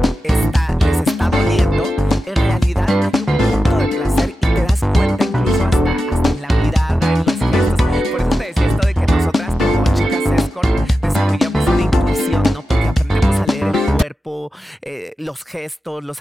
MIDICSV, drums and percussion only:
0, 0, Header, 1, 2, 480
1, 0, Start_track
1, 0, Tempo, 517241
1, 1471, Time_signature, 4, 2, 24, 8
1, 13015, End_track
2, 0, Start_track
2, 0, Title_t, "Drums"
2, 33, Note_on_c, 9, 63, 77
2, 36, Note_on_c, 9, 38, 104
2, 126, Note_off_c, 9, 63, 0
2, 129, Note_off_c, 9, 38, 0
2, 268, Note_on_c, 9, 42, 82
2, 271, Note_on_c, 9, 36, 93
2, 361, Note_off_c, 9, 42, 0
2, 364, Note_off_c, 9, 36, 0
2, 396, Note_on_c, 9, 64, 62
2, 400, Note_on_c, 9, 42, 49
2, 489, Note_off_c, 9, 64, 0
2, 492, Note_off_c, 9, 42, 0
2, 507, Note_on_c, 9, 42, 96
2, 508, Note_on_c, 9, 62, 30
2, 513, Note_on_c, 9, 36, 107
2, 600, Note_off_c, 9, 42, 0
2, 600, Note_off_c, 9, 62, 0
2, 606, Note_off_c, 9, 36, 0
2, 640, Note_on_c, 9, 42, 36
2, 733, Note_off_c, 9, 42, 0
2, 752, Note_on_c, 9, 36, 91
2, 752, Note_on_c, 9, 42, 84
2, 756, Note_on_c, 9, 62, 55
2, 844, Note_off_c, 9, 42, 0
2, 845, Note_off_c, 9, 36, 0
2, 849, Note_off_c, 9, 62, 0
2, 880, Note_on_c, 9, 42, 55
2, 973, Note_off_c, 9, 42, 0
2, 987, Note_on_c, 9, 63, 85
2, 997, Note_on_c, 9, 38, 101
2, 1080, Note_off_c, 9, 63, 0
2, 1089, Note_off_c, 9, 38, 0
2, 1230, Note_on_c, 9, 46, 80
2, 1233, Note_on_c, 9, 63, 75
2, 1323, Note_off_c, 9, 46, 0
2, 1326, Note_off_c, 9, 63, 0
2, 1362, Note_on_c, 9, 42, 42
2, 1455, Note_off_c, 9, 42, 0
2, 1473, Note_on_c, 9, 36, 102
2, 1473, Note_on_c, 9, 62, 47
2, 1474, Note_on_c, 9, 42, 83
2, 1566, Note_off_c, 9, 36, 0
2, 1566, Note_off_c, 9, 62, 0
2, 1567, Note_off_c, 9, 42, 0
2, 1709, Note_on_c, 9, 62, 48
2, 1716, Note_on_c, 9, 42, 79
2, 1802, Note_off_c, 9, 62, 0
2, 1809, Note_off_c, 9, 42, 0
2, 1841, Note_on_c, 9, 42, 44
2, 1933, Note_off_c, 9, 42, 0
2, 1955, Note_on_c, 9, 63, 79
2, 1962, Note_on_c, 9, 38, 105
2, 2048, Note_off_c, 9, 63, 0
2, 2055, Note_off_c, 9, 38, 0
2, 2079, Note_on_c, 9, 42, 30
2, 2172, Note_off_c, 9, 42, 0
2, 2190, Note_on_c, 9, 42, 73
2, 2192, Note_on_c, 9, 36, 94
2, 2283, Note_off_c, 9, 42, 0
2, 2285, Note_off_c, 9, 36, 0
2, 2316, Note_on_c, 9, 64, 61
2, 2326, Note_on_c, 9, 42, 49
2, 2409, Note_off_c, 9, 64, 0
2, 2419, Note_off_c, 9, 42, 0
2, 2428, Note_on_c, 9, 62, 31
2, 2431, Note_on_c, 9, 42, 92
2, 2435, Note_on_c, 9, 36, 100
2, 2520, Note_off_c, 9, 62, 0
2, 2524, Note_off_c, 9, 42, 0
2, 2528, Note_off_c, 9, 36, 0
2, 2562, Note_on_c, 9, 42, 32
2, 2655, Note_off_c, 9, 42, 0
2, 2673, Note_on_c, 9, 42, 79
2, 2677, Note_on_c, 9, 62, 50
2, 2766, Note_off_c, 9, 42, 0
2, 2770, Note_off_c, 9, 62, 0
2, 2799, Note_on_c, 9, 42, 57
2, 2892, Note_off_c, 9, 42, 0
2, 2909, Note_on_c, 9, 63, 82
2, 2914, Note_on_c, 9, 38, 101
2, 3001, Note_off_c, 9, 63, 0
2, 3007, Note_off_c, 9, 38, 0
2, 3042, Note_on_c, 9, 42, 35
2, 3135, Note_off_c, 9, 42, 0
2, 3147, Note_on_c, 9, 46, 87
2, 3154, Note_on_c, 9, 63, 72
2, 3240, Note_off_c, 9, 46, 0
2, 3246, Note_off_c, 9, 63, 0
2, 3277, Note_on_c, 9, 42, 44
2, 3370, Note_off_c, 9, 42, 0
2, 3391, Note_on_c, 9, 36, 100
2, 3391, Note_on_c, 9, 42, 82
2, 3392, Note_on_c, 9, 62, 50
2, 3483, Note_off_c, 9, 42, 0
2, 3484, Note_off_c, 9, 36, 0
2, 3484, Note_off_c, 9, 62, 0
2, 3631, Note_on_c, 9, 62, 42
2, 3635, Note_on_c, 9, 42, 83
2, 3724, Note_off_c, 9, 62, 0
2, 3728, Note_off_c, 9, 42, 0
2, 3759, Note_on_c, 9, 42, 44
2, 3852, Note_off_c, 9, 42, 0
2, 3874, Note_on_c, 9, 63, 83
2, 3879, Note_on_c, 9, 38, 103
2, 3967, Note_off_c, 9, 63, 0
2, 3972, Note_off_c, 9, 38, 0
2, 4109, Note_on_c, 9, 42, 77
2, 4111, Note_on_c, 9, 36, 91
2, 4202, Note_off_c, 9, 42, 0
2, 4204, Note_off_c, 9, 36, 0
2, 4240, Note_on_c, 9, 64, 63
2, 4243, Note_on_c, 9, 42, 52
2, 4333, Note_off_c, 9, 64, 0
2, 4336, Note_off_c, 9, 42, 0
2, 4349, Note_on_c, 9, 62, 31
2, 4350, Note_on_c, 9, 42, 92
2, 4354, Note_on_c, 9, 36, 105
2, 4442, Note_off_c, 9, 62, 0
2, 4443, Note_off_c, 9, 42, 0
2, 4447, Note_off_c, 9, 36, 0
2, 4479, Note_on_c, 9, 42, 33
2, 4572, Note_off_c, 9, 42, 0
2, 4590, Note_on_c, 9, 42, 77
2, 4592, Note_on_c, 9, 36, 91
2, 4598, Note_on_c, 9, 62, 55
2, 4683, Note_off_c, 9, 42, 0
2, 4685, Note_off_c, 9, 36, 0
2, 4691, Note_off_c, 9, 62, 0
2, 4720, Note_on_c, 9, 42, 53
2, 4813, Note_off_c, 9, 42, 0
2, 4828, Note_on_c, 9, 63, 84
2, 4835, Note_on_c, 9, 38, 111
2, 4921, Note_off_c, 9, 63, 0
2, 4928, Note_off_c, 9, 38, 0
2, 4966, Note_on_c, 9, 42, 34
2, 5059, Note_off_c, 9, 42, 0
2, 5069, Note_on_c, 9, 46, 88
2, 5073, Note_on_c, 9, 63, 76
2, 5162, Note_off_c, 9, 46, 0
2, 5166, Note_off_c, 9, 63, 0
2, 5199, Note_on_c, 9, 42, 45
2, 5200, Note_on_c, 9, 63, 46
2, 5292, Note_off_c, 9, 42, 0
2, 5293, Note_off_c, 9, 63, 0
2, 5312, Note_on_c, 9, 36, 92
2, 5312, Note_on_c, 9, 42, 89
2, 5313, Note_on_c, 9, 62, 45
2, 5404, Note_off_c, 9, 36, 0
2, 5405, Note_off_c, 9, 42, 0
2, 5406, Note_off_c, 9, 62, 0
2, 5551, Note_on_c, 9, 62, 48
2, 5555, Note_on_c, 9, 42, 83
2, 5644, Note_off_c, 9, 62, 0
2, 5648, Note_off_c, 9, 42, 0
2, 5680, Note_on_c, 9, 42, 41
2, 5773, Note_off_c, 9, 42, 0
2, 5794, Note_on_c, 9, 63, 83
2, 5799, Note_on_c, 9, 38, 104
2, 5887, Note_off_c, 9, 63, 0
2, 5892, Note_off_c, 9, 38, 0
2, 5917, Note_on_c, 9, 42, 33
2, 6010, Note_off_c, 9, 42, 0
2, 6031, Note_on_c, 9, 36, 101
2, 6032, Note_on_c, 9, 42, 77
2, 6124, Note_off_c, 9, 36, 0
2, 6125, Note_off_c, 9, 42, 0
2, 6157, Note_on_c, 9, 64, 58
2, 6165, Note_on_c, 9, 42, 50
2, 6250, Note_off_c, 9, 64, 0
2, 6258, Note_off_c, 9, 42, 0
2, 6266, Note_on_c, 9, 62, 31
2, 6271, Note_on_c, 9, 42, 99
2, 6274, Note_on_c, 9, 36, 105
2, 6359, Note_off_c, 9, 62, 0
2, 6364, Note_off_c, 9, 42, 0
2, 6367, Note_off_c, 9, 36, 0
2, 6401, Note_on_c, 9, 42, 34
2, 6494, Note_off_c, 9, 42, 0
2, 6512, Note_on_c, 9, 42, 89
2, 6515, Note_on_c, 9, 62, 56
2, 6605, Note_off_c, 9, 42, 0
2, 6608, Note_off_c, 9, 62, 0
2, 6639, Note_on_c, 9, 42, 51
2, 6732, Note_off_c, 9, 42, 0
2, 6746, Note_on_c, 9, 63, 82
2, 6756, Note_on_c, 9, 38, 103
2, 6839, Note_off_c, 9, 63, 0
2, 6849, Note_off_c, 9, 38, 0
2, 6987, Note_on_c, 9, 46, 90
2, 6990, Note_on_c, 9, 63, 70
2, 7080, Note_off_c, 9, 46, 0
2, 7083, Note_off_c, 9, 63, 0
2, 7117, Note_on_c, 9, 42, 40
2, 7210, Note_off_c, 9, 42, 0
2, 7228, Note_on_c, 9, 42, 87
2, 7230, Note_on_c, 9, 36, 96
2, 7230, Note_on_c, 9, 62, 48
2, 7320, Note_off_c, 9, 42, 0
2, 7323, Note_off_c, 9, 36, 0
2, 7323, Note_off_c, 9, 62, 0
2, 7467, Note_on_c, 9, 62, 46
2, 7473, Note_on_c, 9, 42, 81
2, 7560, Note_off_c, 9, 62, 0
2, 7565, Note_off_c, 9, 42, 0
2, 7596, Note_on_c, 9, 42, 42
2, 7689, Note_off_c, 9, 42, 0
2, 7716, Note_on_c, 9, 63, 82
2, 7717, Note_on_c, 9, 38, 109
2, 7809, Note_off_c, 9, 63, 0
2, 7810, Note_off_c, 9, 38, 0
2, 7832, Note_on_c, 9, 42, 28
2, 7925, Note_off_c, 9, 42, 0
2, 7947, Note_on_c, 9, 42, 77
2, 7949, Note_on_c, 9, 36, 95
2, 8040, Note_off_c, 9, 42, 0
2, 8042, Note_off_c, 9, 36, 0
2, 8075, Note_on_c, 9, 64, 57
2, 8078, Note_on_c, 9, 42, 54
2, 8168, Note_off_c, 9, 64, 0
2, 8170, Note_off_c, 9, 42, 0
2, 8185, Note_on_c, 9, 42, 91
2, 8192, Note_on_c, 9, 36, 98
2, 8278, Note_off_c, 9, 42, 0
2, 8285, Note_off_c, 9, 36, 0
2, 8314, Note_on_c, 9, 42, 32
2, 8407, Note_off_c, 9, 42, 0
2, 8427, Note_on_c, 9, 42, 86
2, 8430, Note_on_c, 9, 36, 83
2, 8435, Note_on_c, 9, 62, 58
2, 8519, Note_off_c, 9, 42, 0
2, 8523, Note_off_c, 9, 36, 0
2, 8528, Note_off_c, 9, 62, 0
2, 8557, Note_on_c, 9, 42, 55
2, 8650, Note_off_c, 9, 42, 0
2, 8668, Note_on_c, 9, 63, 84
2, 8672, Note_on_c, 9, 38, 105
2, 8761, Note_off_c, 9, 63, 0
2, 8765, Note_off_c, 9, 38, 0
2, 8905, Note_on_c, 9, 46, 84
2, 8912, Note_on_c, 9, 63, 74
2, 8998, Note_off_c, 9, 46, 0
2, 9005, Note_off_c, 9, 63, 0
2, 9036, Note_on_c, 9, 42, 48
2, 9128, Note_off_c, 9, 42, 0
2, 9150, Note_on_c, 9, 36, 99
2, 9150, Note_on_c, 9, 42, 87
2, 9150, Note_on_c, 9, 62, 45
2, 9243, Note_off_c, 9, 36, 0
2, 9243, Note_off_c, 9, 42, 0
2, 9243, Note_off_c, 9, 62, 0
2, 9281, Note_on_c, 9, 42, 35
2, 9374, Note_off_c, 9, 42, 0
2, 9386, Note_on_c, 9, 62, 45
2, 9393, Note_on_c, 9, 42, 78
2, 9479, Note_off_c, 9, 62, 0
2, 9486, Note_off_c, 9, 42, 0
2, 9516, Note_on_c, 9, 42, 42
2, 9609, Note_off_c, 9, 42, 0
2, 9633, Note_on_c, 9, 63, 79
2, 9636, Note_on_c, 9, 38, 99
2, 9726, Note_off_c, 9, 63, 0
2, 9728, Note_off_c, 9, 38, 0
2, 9753, Note_on_c, 9, 42, 29
2, 9846, Note_off_c, 9, 42, 0
2, 9867, Note_on_c, 9, 42, 73
2, 9869, Note_on_c, 9, 36, 101
2, 9960, Note_off_c, 9, 42, 0
2, 9962, Note_off_c, 9, 36, 0
2, 9998, Note_on_c, 9, 64, 63
2, 9999, Note_on_c, 9, 42, 48
2, 10091, Note_off_c, 9, 64, 0
2, 10092, Note_off_c, 9, 42, 0
2, 10107, Note_on_c, 9, 42, 95
2, 10112, Note_on_c, 9, 36, 100
2, 10200, Note_off_c, 9, 42, 0
2, 10205, Note_off_c, 9, 36, 0
2, 10238, Note_on_c, 9, 42, 34
2, 10331, Note_off_c, 9, 42, 0
2, 10348, Note_on_c, 9, 42, 84
2, 10356, Note_on_c, 9, 62, 58
2, 10441, Note_off_c, 9, 42, 0
2, 10449, Note_off_c, 9, 62, 0
2, 10476, Note_on_c, 9, 42, 55
2, 10569, Note_off_c, 9, 42, 0
2, 10589, Note_on_c, 9, 63, 83
2, 10590, Note_on_c, 9, 38, 110
2, 10682, Note_off_c, 9, 63, 0
2, 10683, Note_off_c, 9, 38, 0
2, 10721, Note_on_c, 9, 42, 37
2, 10814, Note_off_c, 9, 42, 0
2, 10827, Note_on_c, 9, 46, 78
2, 10834, Note_on_c, 9, 63, 74
2, 10919, Note_off_c, 9, 46, 0
2, 10927, Note_off_c, 9, 63, 0
2, 10956, Note_on_c, 9, 42, 45
2, 11049, Note_off_c, 9, 42, 0
2, 11070, Note_on_c, 9, 36, 92
2, 11070, Note_on_c, 9, 42, 83
2, 11073, Note_on_c, 9, 62, 45
2, 11162, Note_off_c, 9, 36, 0
2, 11163, Note_off_c, 9, 42, 0
2, 11165, Note_off_c, 9, 62, 0
2, 11200, Note_on_c, 9, 42, 35
2, 11293, Note_off_c, 9, 42, 0
2, 11310, Note_on_c, 9, 62, 43
2, 11313, Note_on_c, 9, 42, 79
2, 11403, Note_off_c, 9, 62, 0
2, 11406, Note_off_c, 9, 42, 0
2, 11439, Note_on_c, 9, 42, 39
2, 11532, Note_off_c, 9, 42, 0
2, 11551, Note_on_c, 9, 63, 80
2, 11558, Note_on_c, 9, 38, 107
2, 11644, Note_off_c, 9, 63, 0
2, 11651, Note_off_c, 9, 38, 0
2, 11789, Note_on_c, 9, 42, 74
2, 11790, Note_on_c, 9, 36, 89
2, 11882, Note_off_c, 9, 42, 0
2, 11883, Note_off_c, 9, 36, 0
2, 11916, Note_on_c, 9, 64, 62
2, 11920, Note_on_c, 9, 42, 47
2, 12009, Note_off_c, 9, 64, 0
2, 12013, Note_off_c, 9, 42, 0
2, 12027, Note_on_c, 9, 42, 95
2, 12033, Note_on_c, 9, 36, 104
2, 12119, Note_off_c, 9, 42, 0
2, 12126, Note_off_c, 9, 36, 0
2, 12159, Note_on_c, 9, 42, 37
2, 12252, Note_off_c, 9, 42, 0
2, 12271, Note_on_c, 9, 42, 78
2, 12272, Note_on_c, 9, 36, 93
2, 12275, Note_on_c, 9, 62, 56
2, 12363, Note_off_c, 9, 42, 0
2, 12365, Note_off_c, 9, 36, 0
2, 12368, Note_off_c, 9, 62, 0
2, 12401, Note_on_c, 9, 42, 56
2, 12494, Note_off_c, 9, 42, 0
2, 12506, Note_on_c, 9, 63, 79
2, 12518, Note_on_c, 9, 38, 115
2, 12599, Note_off_c, 9, 63, 0
2, 12611, Note_off_c, 9, 38, 0
2, 12751, Note_on_c, 9, 46, 80
2, 12755, Note_on_c, 9, 63, 80
2, 12844, Note_off_c, 9, 46, 0
2, 12848, Note_off_c, 9, 63, 0
2, 12881, Note_on_c, 9, 42, 47
2, 12974, Note_off_c, 9, 42, 0
2, 13015, End_track
0, 0, End_of_file